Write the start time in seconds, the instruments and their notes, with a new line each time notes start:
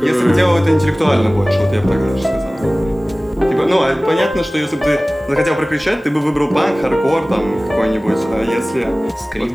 Already playing: felt piano F3 D4 E4 C5, upright piano C5
0.26 tine electric piano G2, felt piano G3 D4 F4 A#4
0.68 upright piano A#4
1.04 tine electric piano G2, felt piano G3 B3 F4 A4
1.46 upright piano D5
1.84 tine electric piano C2, felt piano G3 C4 D#4 A#4
1.93 felt piano E4
2.25 upright piano E5
2.61 tine electric piano A1, felt piano A3 C#4 G4 A#4
3.37 felt piano F3 D4
3.41 felt piano E4 C5, upright piano G4
4.03 upright piano A4
4.19 upright piano C5
4.81 upright piano D5
4.97 upright piano D5
5.36 upright piano C5
6.50 felt piano G3 D4 F4 A#4
6.92 upright piano A#4
7.29 felt piano G3 B3 F4 G4
7.39 felt piano A4
7.70 upright piano D5
8.07 felt piano G3 C4 E4 A#4
8.48 upright piano A#4
8.85 felt piano A3 C#4 G4 A#4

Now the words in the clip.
э, Если бы делал это интеллектуально больше, вот я бы так даже сказал. Типа, ну, а понятно, что если бы ты захотел прокричать, ты бы выбрал панк, хардкор там какой-нибудь, а если Скрима.